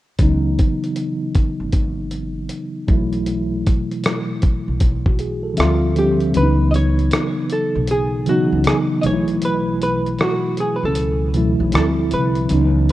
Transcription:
0.19 0.55 C#2 medium
0.19 1.65 C#3 medium
0.19 1.65 E3 medium
0.19 1.66 F#3 medium
0.19 1.66 B3 medium
0.19 kick loud
0.19 closed hi-hat medium
0.23 1.67 D#4 medium
0.59 kick medium
0.59 closed hi-hat medium
0.84 closed hi-hat soft
0.96 closed hi-hat medium
1.35 kick medium
1.35 closed hi-hat medium
1.60 2.46 G#1 medium
1.73 kick medium
1.73 closed hi-hat medium
2.11 closed hi-hat medium
2.49 closed hi-hat medium
2.87 3.61 B1 medium
2.87 4.34 B2 medium
2.87 4.34 E3 medium
2.87 4.35 F#3 medium
2.87 4.35 A3 medium
2.87 4.36 E4 medium
2.87 kick loud
2.87 closed hi-hat medium
3.13 closed hi-hat soft
3.26 closed hi-hat medium
3.67 kick medium
3.67 closed hi-hat medium
3.91 closed hi-hat soft
4.04 cross-stick loud
4.04 closed hi-hat medium
4.42 kick medium
4.42 closed hi-hat medium
4.68 5.54 B1 medium
4.80 kick medium
4.80 closed hi-hat medium
5.06 5.20 F#4 medium
5.06 kick medium
5.19 5.43 G#4 medium
5.19 closed hi-hat medium
5.43 5.80 A4 medium
5.54 5.92 D3 medium
5.54 5.93 F3 medium
5.54 5.93 G3 medium
5.54 5.94 C4 medium
5.54 closed hi-hat medium
5.58 6.31 D2 medium
5.58 5.95 F4 medium
5.58 5.94 E5 medium
5.58 cross-stick loud
5.95 6.32 D3 medium
5.95 6.33 F3 medium
5.95 6.33 G3 medium
5.95 6.34 C4 medium
5.95 6.37 G4 medium
5.95 6.34 G4 medium
5.95 closed hi-hat medium
6.20 closed hi-hat soft
6.32 7.08 C#2 medium
6.32 7.79 C#3 medium
6.32 7.80 E3 medium
6.32 7.80 F#3 medium
6.32 7.81 B3 medium
6.32 6.44 D4 medium
6.32 closed hi-hat medium
6.37 6.70 B4 loud
6.43 7.85 D#4 medium
6.71 6.74 D#5 medium
6.71 closed hi-hat medium
6.76 7.47 C#5 medium
6.99 closed hi-hat soft
7.11 cross-stick loud
7.11 closed hi-hat medium
7.50 7.87 A4 medium
7.50 closed hi-hat medium
7.75 8.48 B1 medium
7.87 8.29 G#4 medium
7.87 closed hi-hat medium
8.26 9.03 C#3 medium
8.26 9.02 E3 medium
8.26 9.03 F#3 medium
8.26 9.05 B3 medium
8.26 9.05 D#4 medium
8.26 8.68 F#4 medium
8.26 closed hi-hat medium
8.52 8.65 C#2 medium
8.64 8.76 G#4 medium
8.64 cross-stick loud
8.64 closed hi-hat medium
9.01 10.15 B1 medium
9.01 10.49 B2 medium
9.01 10.50 E3 medium
9.01 10.50 F#3 medium
9.01 9.05 D#5 medium
9.01 closed hi-hat medium
9.06 10.51 A3 medium
9.06 9.13 D#4 medium
9.06 9.45 C#5 loud
9.13 10.54 E4 medium
9.28 closed hi-hat soft
9.42 9.82 B4 loud
9.42 closed hi-hat medium
9.82 10.21 B4 medium
9.82 closed hi-hat medium
10.06 closed hi-hat soft
10.18 10.60 F#4 medium
10.18 cross-stick loud
10.18 closed hi-hat medium
10.57 10.75 G#4 medium
10.57 closed hi-hat medium
10.76 10.84 B4 medium
10.83 11.56 C#2 medium
10.83 11.74 A4 loud
10.95 closed hi-hat medium
11.34 11.73 B2 medium
11.34 11.73 E3 medium
11.34 11.73 F#3 medium
11.34 11.74 A3 medium
11.34 11.73 E4 medium
11.34 closed hi-hat medium
11.60 11.72 B1 medium
11.70 12.10 D2 loud
11.70 12.45 D3 medium
11.70 12.45 F3 medium
11.70 12.46 G3 medium
11.70 12.46 C4 medium
11.70 closed hi-hat medium
11.74 12.47 E4 medium
11.74 11.85 A4 medium
11.74 cross-stick loud
12.11 12.48 C2 medium
12.11 12.85 B4 loud
12.11 closed hi-hat medium
12.35 closed hi-hat soft
12.48 12.92 C#2 loud
12.48 12.92 C#3 medium
12.48 12.92 E3 medium
12.48 12.92 F#3 medium
12.48 12.92 B3 medium
12.48 closed hi-hat medium
12.53 12.92 D#4 medium

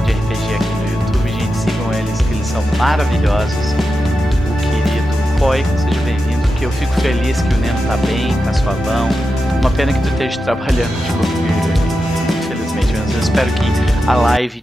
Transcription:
0.00 2.17 A1 medium
0.00 2.16 E4 medium
0.00 2.16 A4 medium
0.00 2.16 C#5 medium
0.08 kick loud
0.08 closed hi-hat medium
0.21 closed hi-hat soft
0.34 closed hi-hat loud
0.48 closed hi-hat medium
0.60 snare loud
0.60 closed hi-hat medium
0.75 closed hi-hat medium
0.87 closed hi-hat medium
1.01 closed hi-hat medium
1.01 mid tom medium
1.14 kick loud
1.14 closed hi-hat medium
1.28 closed hi-hat medium
1.40 closed hi-hat medium
1.40 mid tom medium
1.54 closed hi-hat medium
1.68 snare loud
1.68 closed hi-hat medium
1.81 closed hi-hat medium
1.93 closed hi-hat medium
2.06 closed hi-hat medium
2.20 6.42 D2 medium
2.20 6.41 D3 medium
2.20 6.41 D4 medium
2.20 6.40 F#4 medium
2.20 6.41 A4 medium
2.20 6.40 A5 medium
2.20 kick loud
2.20 closed hi-hat medium
2.33 closed hi-hat medium
2.47 closed hi-hat medium
2.60 closed hi-hat medium
2.73 snare loud
2.73 closed hi-hat medium
2.86 closed hi-hat soft
2.99 closed hi-hat medium
3.12 closed hi-hat soft
3.12 mid tom medium
3.26 kick loud
3.26 closed hi-hat medium
3.39 snare soft
3.39 closed hi-hat medium
3.52 closed hi-hat medium
3.67 closed hi-hat soft
3.79 snare loud
3.79 closed hi-hat medium
3.93 closed hi-hat medium
4.05 closed hi-hat loud
4.05 mid tom medium
4.19 closed hi-hat medium
4.32 kick loud
4.32 closed hi-hat medium
4.46 closed hi-hat medium
4.58 closed hi-hat medium
4.71 closed hi-hat medium
4.86 snare loud
4.86 closed hi-hat medium
4.99 closed hi-hat soft
5.12 closed hi-hat medium
5.26 closed hi-hat medium
5.38 kick loud
5.38 closed hi-hat medium
5.52 closed hi-hat medium
5.65 closed hi-hat medium
5.65 mid tom medium
5.78 closed hi-hat soft
5.92 snare loud
5.92 closed hi-hat medium
6.05 closed hi-hat medium
6.18 closed hi-hat medium
6.32 closed hi-hat medium
6.44 10.16 C2 medium
6.44 10.65 C3 medium
6.44 10.65 C4 medium
6.44 10.65 E4 medium
6.44 10.65 G4 medium
6.44 10.65 G5 medium
6.44 kick loud
6.44 closed hi-hat medium
6.58 closed hi-hat medium
6.71 closed hi-hat loud
6.84 closed hi-hat medium
6.97 snare loud
6.97 closed hi-hat medium
7.12 closed hi-hat soft
7.24 closed hi-hat medium
7.38 closed hi-hat medium
7.38 mid tom medium
7.51 kick loud
7.51 closed hi-hat medium
7.64 snare soft
7.64 closed hi-hat medium
7.77 closed hi-hat medium
7.91 closed hi-hat medium
8.03 snare loud
8.03 closed hi-hat medium
8.17 closed hi-hat medium
8.30 closed hi-hat medium
8.30 mid tom medium
8.44 closed hi-hat medium
8.57 kick loud
8.57 closed hi-hat medium
8.70 closed hi-hat soft
8.84 closed hi-hat medium
8.96 closed hi-hat medium
9.10 snare loud
9.10 closed hi-hat medium
9.24 closed hi-hat medium
9.37 closed hi-hat medium
9.50 closed hi-hat soft
9.50 mid tom medium
9.63 kick loud
9.63 closed hi-hat medium
9.77 closed hi-hat medium
9.90 closed hi-hat loud
9.90 mid tom medium
10.03 snare soft
10.03 closed hi-hat medium
10.69 12.79 E2 medium
10.69 12.80 E3 medium
10.69 12.80 E4 medium
10.69 12.80 G4 medium
10.69 12.80 B4 medium
10.69 12.80 B5 medium
10.69 kick loud
10.69 closed hi-hat medium
10.69 crash loud
10.69 cabasa medium
10.83 closed hi-hat medium
10.83 cabasa soft
10.96 open hi-hat medium
11.08 closed hi-hat medium
11.08 mid tom medium
11.08 cabasa medium
11.23 snare loud
11.23 closed hi-hat medium
11.23 cabasa medium
11.35 closed hi-hat medium
11.35 cabasa soft
11.49 open hi-hat loud
11.49 mid tom medium
11.62 closed hi-hat medium
11.62 cabasa medium
11.76 kick loud
11.76 closed hi-hat medium
11.76 cabasa medium
11.90 closed hi-hat medium
11.90 cabasa medium
12.02 open hi-hat medium
12.16 closed hi-hat medium
12.16 cabasa medium
12.29 snare loud
12.29 closed hi-hat medium
12.29 cabasa medium
12.42 closed hi-hat medium
12.42 cabasa soft
12.56 open hi-hat medium
12.69 closed hi-hat medium
12.69 cabasa medium
12.81 14.37 D2 medium
12.81 14.37 D3 medium
12.81 14.37 D4 medium
12.81 14.37 F#4 medium
12.81 14.37 A4 medium
12.81 14.37 A5 medium
12.81 kick loud
12.81 closed hi-hat medium
12.81 cabasa medium
12.95 closed hi-hat medium
12.95 cabasa medium
13.08 snare soft
13.08 open hi-hat loud
13.22 closed hi-hat medium
13.22 mid tom medium
13.22 cabasa medium
13.35 snare loud
13.35 closed hi-hat medium
13.35 cabasa medium
13.48 closed hi-hat medium
13.48 cabasa soft
13.60 open hi-hat medium
13.60 mid tom loud
13.74 closed hi-hat medium
13.74 cabasa medium
13.88 kick loud
13.88 closed hi-hat medium
13.88 cabasa medium
14.02 closed hi-hat medium
14.02 cabasa soft
14.15 open hi-hat medium
14.28 closed hi-hat medium
14.28 cabasa medium

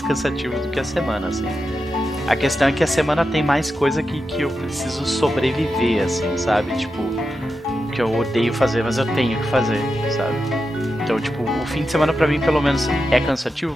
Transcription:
0.03 3.71 D2 medium
0.03 0.21 A3 medium
0.03 0.34 C#4 medium
0.03 3.56 F#4 medium
0.03 3.57 F#4 medium
0.03 3.57 C#5 medium
0.03 0.34 A5 medium
0.26 0.45 C#3 medium
0.26 0.58 A4 medium
0.50 0.69 C#4 medium
0.50 0.82 F#4 medium
0.50 0.82 D5 medium
0.74 0.93 C#3 medium
0.74 1.06 D4 medium
0.98 1.29 C#4 medium
0.98 1.16 C#4 medium
0.98 1.30 E5 medium
1.22 1.40 A3 medium
1.22 1.53 E4 medium
1.45 1.64 D3 medium
1.45 1.77 C#4 medium
1.45 1.77 F#5 medium
1.69 2.01 A4 medium
1.93 2.12 A3 medium
1.93 2.25 C#4 medium
1.93 2.25 A5 medium
2.17 2.35 C#3 medium
2.17 2.48 A4 medium
2.41 2.60 C#4 medium
2.41 2.72 F#4 medium
2.41 2.72 D5 medium
2.65 2.83 C#3 medium
2.65 2.96 D4 medium
2.89 3.20 C#4 medium
2.89 3.07 C#4 medium
2.89 3.20 E5 medium
3.12 3.31 A3 medium
3.12 3.44 E4 medium
3.36 3.54 D3 medium
3.36 3.68 C#4 medium
3.36 3.68 F#5 medium
3.60 3.91 A4 medium
3.84 7.52 F2 medium
3.84 4.02 A3 medium
3.84 4.15 C4 medium
3.84 7.38 E4 medium
3.84 7.37 A4 medium
3.84 7.38 A4 medium
3.84 4.15 A5 medium
4.08 4.26 C3 medium
4.08 4.39 A4 medium
4.32 4.50 C4 medium
4.32 4.63 F4 medium
4.32 4.63 D5 medium
4.56 4.74 C3 medium
4.56 4.87 D4 medium
4.79 4.97 C4 medium
4.79 5.11 C4 medium
4.79 5.11 E5 medium
5.03 5.21 A3 medium
5.03 5.34 E4 medium
5.27 5.45 D3 medium
5.27 5.58 C4 medium
5.27 5.58 F5 medium
5.51 5.69 C3 medium
5.51 5.82 A4 medium
5.74 5.93 A3 medium
5.74 6.06 C4 medium
5.74 6.06 A5 medium
5.98 6.17 C3 medium
5.98 6.30 A4 medium
6.22 6.41 C4 medium
6.22 6.53 F4 medium
6.22 6.53 D5 medium
6.46 6.64 C3 medium
6.46 6.77 D4 medium
6.70 6.88 C4 medium
6.70 7.01 C4 medium
6.70 7.01 E5 medium
6.94 7.12 A3 medium
6.94 7.25 E4 medium
7.18 7.36 D3 medium
7.18 7.49 C4 medium
7.18 7.49 F5 medium
7.42 7.59 C3 medium
7.42 7.73 A4 medium
7.65 11.33 A2 medium
7.65 7.83 A3 medium
7.65 11.18 C#4 medium
7.65 7.96 C#4 medium
7.65 11.18 G#4 medium
7.65 11.19 G#4 medium
7.65 7.96 G#5 medium
7.89 8.07 C#3 medium
7.89 8.20 A4 medium
8.13 8.31 C#4 medium
8.13 8.44 G#4 medium
8.13 8.44 C#5 medium
8.36 8.55 C#3 medium
8.36 8.68 E4 medium
8.60 8.91 C#4 medium
8.60 8.78 C#4 medium
8.60 8.91 E5 medium
8.84 9.02 A3 medium
8.84 9.15 F#4 loud
9.08 9.26 E3 medium
9.08 9.39 C#4 medium
9.08 9.39 F#5 medium
9.32 9.50 C#3 medium
9.32 9.63 A4 medium
9.55 9.73 A3 medium
9.55 9.87 C#4 medium
9.55 9.87 G#5 medium
9.79 9.98 C#3 medium
9.79 10.10 A4 medium
10.03 10.21 C#4 medium
10.03 10.34 G#4 medium
10.03 10.35 C#5 medium
10.27 10.45 C#3 loud
10.27 10.58 E4 medium
10.51 10.82 C#4 medium
10.51 10.69 C#4 medium
10.51 10.82 E5 medium
10.74 10.93 A3 medium
10.74 11.06 F#4 loud
10.98 11.17 E3 loud
10.98 11.30 C#4 medium
10.98 11.30 F#5 medium
11.22 11.41 C#3 medium
11.22 11.53 A4 medium
11.46 13.30 C#2 medium
11.46 11.64 B3 loud
11.46 11.77 C#4 medium
11.46 13.30 C#4 medium
11.46 13.30 E4 medium
11.46 11.78 G#5 loud
11.70 11.88 C#3 medium
11.70 12.01 B4 medium
11.93 12.12 C#4 medium
11.93 12.25 G#4 loud
11.93 12.25 C#5 medium
12.17 12.36 C#3 medium
12.17 12.49 E4 medium
12.41 12.72 C#4 medium
12.41 12.60 C#4 medium
12.41 12.72 E5 medium
12.65 12.83 B3 medium
12.65 12.96 F#4 loud
12.89 13.07 E3 loud
12.89 13.20 C#4 medium
12.89 13.20 F#5 medium
13.13 13.30 C#3 medium
13.13 13.30 B4 medium

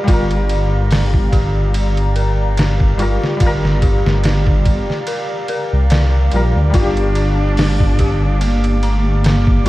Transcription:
0.00 0.04 G3 medium
0.00 2.93 G3 medium
0.00 0.08 F4 medium
0.00 0.09 F4 medium
0.00 9.69 G4 medium
0.00 0.13 A#4 medium
0.00 2.16 A#4 medium
0.00 9.69 D5 medium
0.00 9.69 F5 medium
0.00 6.75 A#5 medium
0.08 3.18 G1 loud
0.08 0.48 F4 medium
0.08 2.95 F4 medium
0.08 kick loud
0.08 ride medium
0.13 2.98 A#4 loud
0.31 ride soft
0.49 ride medium
0.91 snare loud
0.91 open hi-hat medium
1.14 kick medium
1.32 2.12 G4 medium
1.32 kick medium
1.32 ride medium
1.74 ride medium
1.97 ride soft
2.16 2.96 A#4 medium
2.16 ride medium
2.57 snare loud
2.57 ride medium
2.80 kick loud
2.98 3.35 G3 medium
2.98 3.79 F4 loud
2.98 3.37 F4 medium
2.98 ride medium
3.02 3.38 A#4 medium
3.23 snare soft
3.37 6.26 G3 medium
3.37 kick loud
3.37 ride medium
3.41 4.01 G1 medium
3.41 6.28 F4 medium
3.46 6.31 A#4 loud
3.65 snare soft
3.82 5.04 G4 medium
3.82 kick loud
3.82 ride medium
4.06 4.85 G1 loud
4.06 snare medium
4.24 snare loud
4.24 ride medium
4.47 kick medium
4.66 kick medium
4.66 ride medium
4.90 snare soft
5.07 5.47 A#4 medium
5.07 ride medium
5.48 5.89 A#4 loud
5.48 ride medium
5.73 6.29 C2 loud
5.90 6.29 D5 medium
5.90 snare loud
5.90 ride medium
6.31 6.53 A#1 medium
6.31 6.69 G3 medium
6.31 6.70 F4 medium
6.31 ride medium
6.36 6.71 A#4 medium
6.56 6.72 D2 loud
6.70 9.59 G3 medium
6.70 9.69 D6 medium
6.70 kick loud
6.70 ride medium
6.74 9.69 G1 loud
6.74 8.43 D4 loud
6.74 7.14 F4 loud
6.74 9.62 F4 medium
6.79 9.64 G4 loud
6.97 ride soft
7.15 ride medium
7.57 snare loud
7.57 open hi-hat medium
7.80 kick medium
7.99 8.79 G4 medium
7.99 kick medium
7.99 ride medium
8.41 8.83 A#3 medium
8.41 ride medium
8.64 ride soft
8.83 9.26 A3 medium
8.83 9.62 A#5 medium
8.83 ride medium
9.24 9.66 A#3 medium
9.24 snare loud
9.24 ride medium
9.47 kick loud
9.65 9.69 G3 medium

